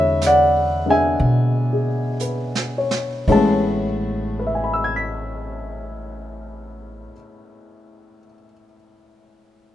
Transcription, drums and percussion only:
0.22 snare, hi-hat pedal
1.19 brush sweep
2.20 hi-hat pedal
2.55 snare
2.91 snare
3.28 kick, ride

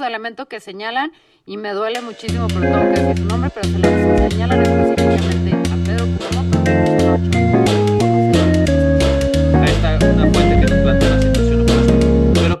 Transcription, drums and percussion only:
1.95 ride
2.28 hi-hat pedal, ride
2.49 ride
2.96 hi-hat pedal, ride
3.16 ride
3.29 ride
3.63 hi-hat pedal, ride
3.84 snare, ride
4.17 kick, ride
4.30 hi-hat pedal, ride
4.52 ride
4.65 ride
4.98 hi-hat pedal, ride
5.09 snare
5.18 snare, ride
5.31 ride
5.65 hi-hat pedal, ride
5.85 ride
5.98 ride
6.19 snare
6.32 hi-hat pedal, ride
6.53 ride
6.66 ride
6.86 ride
6.99 hi-hat pedal, ride
7.32 ride
7.66 snare, hi-hat pedal, ride
7.87 ride
8.00 ride
8.33 snare, hi-hat pedal, ride
8.54 ride
8.67 ride
9.00 snare, hi-hat pedal, ride
9.21 ride
9.33 ride
9.67 snare, hi-hat pedal, ride
10.00 ride
10.34 snare, hi-hat pedal, ride
10.55 kick
10.67 ride
11.01 snare, hi-hat pedal, ride
11.21 ride
11.34 ride
11.68 snare, hi-hat pedal, ride
11.88 ride
12.01 ride
12.35 snare, hi-hat pedal, ride

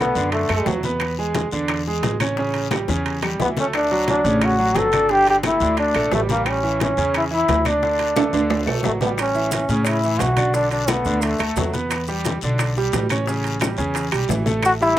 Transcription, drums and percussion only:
0.15 high bongo, high conga, short guiro
0.32 high bongo, high conga, high timbale, long guiro
0.49 high conga, high timbale, claves
0.66 high bongo, low bongo, high conga, low timbale, short guiro
0.83 high bongo, high conga, short guiro
1.00 high bongo, high conga, high timbale, long guiro, claves
1.18 high bongo, high conga
1.34 high bongo, high conga, high timbale, low timbale, short guiro
1.51 high bongo, short guiro
1.68 high bongo, high conga, high timbale, long guiro, claves
1.87 high bongo, high conga
2.03 high bongo, low bongo, high conga, high timbale, low timbale, short guiro
2.20 high conga, high timbale, short guiro, claves
2.37 high bongo, high conga, long guiro
2.54 high bongo, high conga, high timbale
2.71 high bongo, high conga, high timbale, low timbale, short guiro, claves
2.88 high bongo, high conga, short guiro
3.06 high conga, high timbale, long guiro
3.23 low bongo, high conga, high timbale, claves
3.40 low bongo, high conga, low timbale, short guiro
3.57 low bongo, high conga, short guiro
3.73 high bongo, high conga, high timbale, long guiro, claves
3.91 high bongo, high conga
4.08 high bongo, high conga, high timbale, low timbale, short guiro
4.25 high bongo, short guiro
4.41 high bongo, high conga, high timbale, long guiro, claves
4.59 high bongo, high conga
4.75 high bongo, low bongo, high conga, high timbale, low timbale, short guiro
4.92 high conga, high timbale, short guiro, claves
5.09 high bongo, high conga, long guiro
5.27 high bongo, high conga, high timbale
5.43 high bongo, high conga, high timbale, low timbale, short guiro, claves
5.60 high bongo, high conga, short guiro
5.77 high bongo, high conga, high timbale, long guiro
5.95 high conga, high timbale, claves
6.12 high bongo, low bongo, high conga, low timbale, short guiro
6.29 high bongo, high conga, short guiro
6.46 high bongo, high conga, high timbale, long guiro, claves
6.64 high bongo, high conga
6.80 high bongo, high conga, high timbale, low timbale, short guiro
6.97 high bongo, short guiro
7.14 high bongo, high conga, high timbale, long guiro, claves
7.32 high bongo, high conga
7.48 high bongo, low bongo, high conga, high timbale, low timbale, short guiro
7.65 high conga, high timbale, short guiro, claves
7.83 high bongo, high conga, long guiro
7.99 high bongo, high conga, high timbale
8.16 high bongo, high conga, high timbale, short guiro, claves
8.33 high bongo, high conga, high timbale, short guiro
8.50 high bongo, high conga, low timbale, long guiro
8.67 high conga, low timbale, claves
8.83 high bongo, low bongo, high conga, low timbale, short guiro
9.01 high bongo, high conga, low timbale, short guiro
9.18 high bongo, high conga, high timbale, long guiro, claves, maracas
9.35 high bongo, high conga, maracas
9.51 high bongo, high conga, high timbale, low timbale, short guiro, maracas
9.68 high bongo, short guiro, maracas
9.85 high bongo, high conga, high timbale, long guiro, claves, maracas
10.02 high bongo, high conga, maracas
10.19 high bongo, low bongo, high conga, high timbale, low timbale, short guiro, maracas
10.37 high conga, high timbale, short guiro, claves, maracas
10.54 high bongo, high conga, long guiro, maracas
10.71 high bongo, high conga, high timbale, maracas
10.88 high bongo, high conga, high timbale, low timbale, short guiro, claves, maracas
11.05 high bongo, high conga, short guiro, maracas
11.22 high bongo, high conga, high timbale, long guiro, maracas
11.38 high conga, high timbale, claves, maracas
11.56 high bongo, low bongo, high conga, low timbale, short guiro, maracas
11.73 high bongo, high conga, short guiro, maracas
11.91 high bongo, high conga, high timbale, long guiro, claves, maracas
12.08 high bongo, high conga, maracas
12.25 high bongo, high conga, high timbale, low timbale, short guiro, maracas
12.41 high bongo, short guiro, maracas
12.58 high bongo, high conga, high timbale, long guiro, claves, maracas
12.77 high bongo, high conga, maracas
12.92 high bongo, low bongo, high conga, high timbale, low timbale, short guiro, maracas
13.09 high conga, high timbale, short guiro, claves, maracas
13.26 high bongo, high conga, long guiro, maracas
13.44 high bongo, high conga, high timbale, maracas
13.60 high bongo, high conga, high timbale, low timbale, short guiro, claves, maracas
13.77 high bongo, high conga, short guiro, maracas
13.94 high bongo, high conga, high timbale, long guiro, maracas
14.12 high conga, high timbale, claves, maracas
14.28 high bongo, low bongo, high conga, low timbale, short guiro, maracas
14.46 high bongo, high conga, short guiro, maracas
14.63 high bongo, high conga, high timbale, long guiro, claves, maracas
14.80 high bongo, high conga, maracas

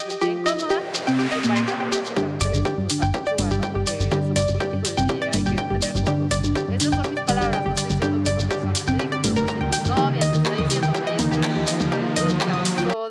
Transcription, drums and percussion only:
0.10 shekere
0.21 shekere
0.46 open hi-hat, shekere
0.59 shekere
0.70 shekere
0.94 open hi-hat, shekere
1.07 shekere
1.19 shekere
1.43 open hi-hat, shekere
1.56 shekere
1.68 shekere
1.92 open hi-hat, shekere
2.05 shekere
2.16 kick, shekere
2.41 open hi-hat, shekere
2.54 shekere
2.65 kick, shekere
2.90 open hi-hat, shekere
3.02 shekere
3.14 kick, shekere
3.38 open hi-hat, shekere
3.51 shekere
3.62 kick, shekere
3.87 open hi-hat, shekere
4.00 shekere
4.11 kick, shekere
4.36 open hi-hat, shekere
4.48 shekere
4.60 kick, shekere
4.85 open hi-hat, shekere
4.97 shekere
5.09 kick, shekere
5.33 open hi-hat, shekere
5.46 shekere
5.57 kick, shekere
5.82 open hi-hat, shekere
5.95 shekere
6.06 kick, shekere
6.31 open hi-hat, shekere
6.44 shekere
6.55 kick, shekere
6.80 open hi-hat, shekere
6.92 shekere
7.04 kick, shekere
7.28 open hi-hat, shekere
7.41 shekere
7.53 kick, shekere
7.77 open hi-hat, shekere
7.90 shekere
8.02 kick, shekere
8.26 open hi-hat, shekere
8.39 shekere
8.51 kick, shekere
8.75 open hi-hat, shekere
8.87 shekere
8.99 kick, shekere
9.24 open hi-hat, shekere
9.36 shekere
9.48 kick, shekere
9.73 open hi-hat, shekere
9.85 shekere
9.97 kick, mid tom, shekere
10.21 open hi-hat, shekere
10.33 shekere
10.46 kick, clap, shekere
10.58 mid tom
10.70 open hi-hat, shekere
10.83 shekere
10.94 kick, shekere
11.19 open hi-hat, mid tom, shekere
11.32 shekere
11.43 kick, clap, shekere
11.67 open hi-hat, shekere
11.80 mid tom, shekere
11.92 kick, shekere
12.16 open hi-hat, shekere
12.29 shekere
12.41 kick, clap, mid tom, shekere
12.65 open hi-hat, shekere
12.78 shekere
12.90 kick, shekere

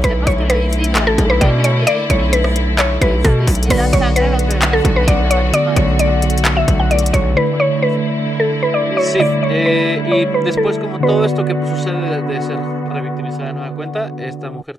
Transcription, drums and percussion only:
0.04 kick, closed hi-hat
0.27 kick, closed hi-hat
0.50 cross-stick, closed hi-hat
0.73 closed hi-hat
0.84 closed hi-hat
0.95 clap, closed hi-hat
1.18 kick, closed hi-hat
1.41 kick, closed hi-hat
1.64 closed hi-hat
1.87 closed hi-hat
2.10 kick, closed hi-hat
2.33 closed hi-hat
2.44 cross-stick
2.56 closed hi-hat
2.79 clap, closed hi-hat
3.02 kick, closed hi-hat
3.25 kick, closed hi-hat
3.47 kick, closed hi-hat, open hi-hat
3.55 closed hi-hat
3.63 closed hi-hat
3.70 kick, closed hi-hat, crash
3.93 kick, closed hi-hat
4.16 closed hi-hat
4.39 closed hi-hat
4.51 closed hi-hat
4.62 clap, closed hi-hat
4.85 kick, closed hi-hat
5.08 kick, closed hi-hat
5.31 closed hi-hat
5.54 closed hi-hat
5.76 kick, closed hi-hat
5.99 closed hi-hat
6.22 closed hi-hat
6.30 closed hi-hat
6.38 closed hi-hat
6.45 clap, closed hi-hat
6.68 kick, closed hi-hat
6.91 closed hi-hat
6.99 closed hi-hat
7.06 closed hi-hat
7.14 kick, closed hi-hat

